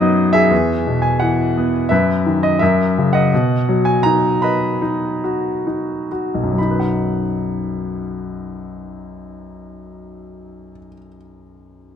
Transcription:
0.00 0.47 F#2 medium
0.00 0.47 B2 medium
0.00 0.53 F#3 soft
0.00 0.53 B3 soft
0.00 0.54 D#4 medium
0.00 0.53 D#5 medium
0.00 0.33 E5 medium
0.00 0.54 F#5 medium
0.00 0.53 G#5 medium
0.33 1.70 G#4 soft
0.33 1.06 E5 medium
0.51 1.87 E2 soft
0.87 1.88 B2 soft
1.02 1.21 G#5 medium
1.20 1.89 E3 soft
1.20 1.92 F#5 medium
1.57 1.90 B3 soft
1.89 2.59 F#2 soft
1.89 2.57 B4 soft
1.89 2.38 E5 medium
2.26 2.60 D#3 soft
2.43 2.61 D#5 medium
2.59 3.31 F#2 soft
2.59 3.28 A#4 soft
2.59 3.15 E5 medium
2.98 3.32 C#3 soft
3.13 4.42 D#5 soft
3.13 3.87 F#5 medium
3.34 6.55 B2 soft
3.69 5.20 F#3 soft
3.85 4.04 G#5 medium
4.03 4.80 D#4 soft
4.03 4.43 A#5 medium
4.42 6.08 B4 soft
4.42 6.08 D#5 soft
4.42 6.07 B5 medium
4.82 5.65 D#4 soft
5.24 6.10 F#4 soft
5.67 6.55 D#4 soft
6.12 6.57 F#4 soft
6.34 10.70 B1 soft
6.43 10.78 F#2 soft
6.53 10.88 F#3 soft
6.58 10.96 D#4 soft
6.58 10.94 B5 soft
6.71 11.06 B4 soft
6.80 11.15 F#5 soft

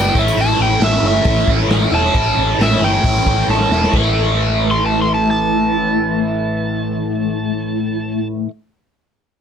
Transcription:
0.00 0.16 G3 medium
0.00 0.15 B3 medium
0.00 0.14 D4 medium
0.00 0.17 G5 medium
0.15 0.31 A1 medium
0.15 0.36 E3 medium
0.15 0.38 A3 medium
0.15 0.38 C#4 medium
0.15 0.39 E4 medium
0.15 0.34 E4 medium
0.15 0.34 A4 medium
0.15 0.34 C#5 medium
0.15 kick medium
0.15 tambourine soft
0.19 0.35 A2 medium
0.19 0.39 E5 medium
0.28 tambourine medium
0.36 0.53 A1 loud
0.36 0.80 A2 medium
0.36 0.81 E3 medium
0.36 0.81 A3 medium
0.36 0.82 C#4 medium
0.36 0.83 E4 medium
0.36 open hi-hat soft
0.41 0.61 A5 loud
0.59 0.75 A1 medium
0.59 0.83 G5 medium
0.80 0.97 A1 medium
0.80 2.13 A2 medium
0.80 1.24 E3 medium
0.80 1.07 A3 medium
0.80 1.05 C#4 medium
0.80 1.04 E4 medium
0.80 1.04 E5 loud
0.80 snare loud
0.80 open hi-hat medium
1.02 1.18 G1 medium
1.02 1.28 C#4 medium
1.02 1.29 E4 medium
1.07 1.26 A3 medium
1.07 1.49 E5 medium
1.25 1.41 A1 loud
1.25 2.14 E3 medium
1.25 1.51 A3 medium
1.25 1.51 C#4 medium
1.25 kick loud
1.25 open hi-hat soft
1.29 1.48 E4 medium
1.47 1.64 A1 medium
1.47 1.93 C#4 medium
1.47 1.91 E4 medium
1.47 kick medium
1.52 1.95 A3 medium
1.60 snare soft
1.68 1.85 A1 medium
1.68 snare loud
1.68 open hi-hat soft
1.92 2.08 E1 medium
1.92 2.15 C#4 medium
1.92 2.15 E4 medium
1.92 2.59 A5 loud
1.96 2.13 A3 medium
2.05 snare soft
2.14 2.31 A1 medium
2.14 2.58 A2 medium
2.14 2.59 E3 medium
2.14 2.60 A3 medium
2.14 2.61 C#4 medium
2.14 2.61 E4 loud
2.14 kick loud
2.14 open hi-hat soft
2.37 2.53 A1 medium
2.59 2.75 A1 medium
2.59 3.04 A2 medium
2.59 3.03 E3 medium
2.59 2.84 A3 medium
2.59 2.82 C#4 medium
2.59 2.81 E4 medium
2.59 snare loud
2.59 open hi-hat medium
2.63 2.83 E5 medium
2.80 2.97 G1 medium
2.80 3.05 C#4 medium
2.80 3.07 E4 medium
2.80 3.48 G5 medium
2.85 3.05 A3 soft
3.04 3.20 A1 loud
3.04 3.49 E3 medium
3.04 3.29 A3 medium
3.04 3.27 C#4 medium
3.04 kick loud
3.04 open hi-hat medium
3.08 3.25 E4 medium
3.26 3.42 A1 medium
3.26 3.73 C#4 medium
3.26 3.70 E4 medium
3.26 kick medium
3.30 3.74 A3 medium
3.48 3.64 A1 medium
3.48 3.93 A5 medium
3.48 snare medium
3.61 snare medium
3.70 3.86 E1 medium
3.70 3.92 E4 medium
3.70 snare medium
3.74 3.94 A3 medium
3.74 3.93 C#4 medium
3.84 snare medium
3.93 8.42 A1 medium
3.93 8.47 A2 medium
3.93 8.48 E3 medium
3.93 kick medium
3.93 crash medium
3.98 8.50 A3 medium
4.71 4.84 C6 medium
4.86 4.99 A5 medium
5.02 5.14 C6 medium
5.14 5.28 A5 medium
5.31 8.27 A5 medium

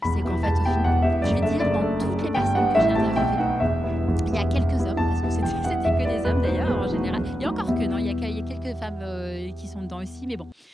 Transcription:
0.02 0.24 E1 soft
0.02 0.24 E2 soft
0.02 0.45 B5 medium
0.25 0.44 B3 soft
0.25 0.44 E4 soft
0.25 0.45 G4 soft
0.43 0.66 E1 soft
0.43 0.66 E2 soft
0.43 0.66 A5 medium
0.65 0.85 B3 soft
0.65 0.85 E4 soft
0.65 0.85 G4 soft
0.65 0.86 G5 medium
0.84 1.04 E1 medium
0.84 1.04 E2 soft
0.84 1.04 F#5 medium
1.02 1.21 B3 soft
1.02 1.22 E4 soft
1.02 1.21 G4 soft
1.02 1.22 E5 medium
1.22 1.42 F#1 soft
1.22 1.42 F#2 medium
1.22 1.42 D5 medium
1.42 1.60 A3 soft
1.42 1.61 D4 soft
1.42 1.61 A4 soft
1.42 1.62 E5 medium
1.60 1.80 F#1 medium
1.60 1.81 F#2 medium
1.60 2.37 D5 medium
1.81 1.99 A3 soft
1.81 1.98 D4 soft
1.81 1.99 A4 medium
2.00 2.19 F#1 medium
2.00 2.19 F#2 medium
2.18 2.36 A3 medium
2.18 2.36 D4 soft
2.18 2.37 A4 medium
2.34 2.56 G1 medium
2.34 2.56 G2 medium
2.34 2.55 G5 medium
2.55 2.75 B3 soft
2.55 2.75 D4 soft
2.55 2.75 G4 soft
2.55 2.76 F#5 medium
2.75 2.97 A1 medium
2.75 2.97 A2 medium
2.75 2.97 E5 medium
2.95 3.16 A3 soft
2.95 3.16 C4 soft
2.95 3.16 G4 medium
2.95 3.17 A5 medium
3.16 3.38 B1 medium
3.16 3.38 B2 medium
3.16 3.38 G5 medium
3.38 3.58 A3 soft
3.38 3.59 B3 soft
3.38 3.59 D#4 soft
3.38 3.60 F#5 medium
3.60 3.84 E1 medium
3.60 3.83 E2 soft
3.60 4.77 E5 medium
3.83 4.05 G3 soft
3.83 4.06 B3 soft
3.83 4.06 E4 soft
4.07 4.31 E1 medium
4.07 4.32 E2 medium
4.31 4.52 G3 soft
4.31 4.52 B3 soft
4.31 4.53 E4 soft
4.56 4.77 E1 medium
4.56 4.77 E2 soft
4.78 4.97 G3 soft
4.78 4.98 B3 soft
4.78 4.98 E4 soft
4.97 5.20 E1 soft
4.97 5.20 E2 medium
4.97 5.42 A5 medium
5.23 5.42 G3 soft
5.23 5.42 B3 soft
5.23 5.42 E4 soft
5.43 5.65 E1 soft
5.43 5.65 E2 soft
5.43 5.65 G5 medium
5.64 5.84 G3 soft
5.64 5.84 B3 soft
5.64 5.85 E4 soft
5.64 5.85 F#5 medium
5.85 6.05 E1 soft
5.85 6.05 E2 soft
5.85 6.05 E5 medium
6.05 6.23 G3 soft
6.05 6.23 B3 soft
6.05 6.24 E4 soft
6.05 6.25 D5 medium
6.25 6.45 E1 soft
6.25 6.45 E2 soft
6.25 6.45 B4 medium
6.45 6.66 F#3 soft
6.45 6.66 A3 soft
6.45 6.66 D#4 soft
6.45 6.67 C5 medium
6.67 6.90 E1 medium
6.67 6.91 E2 medium
6.67 7.68 B4 medium
6.92 7.14 F#3 soft
6.92 7.14 A3 soft
6.92 7.14 D#4 soft
7.15 7.42 E1 soft
7.15 7.42 E2 soft
7.43 7.66 F#3 soft
7.43 7.66 A3 soft
7.43 7.67 D#4 soft
7.67 10.52 E2 soft
7.67 10.52 B2 soft
7.67 10.52 G3 soft
7.67 10.52 B3 soft
7.67 10.52 E4 soft
7.67 10.52 G4 soft
7.67 10.52 E5 soft

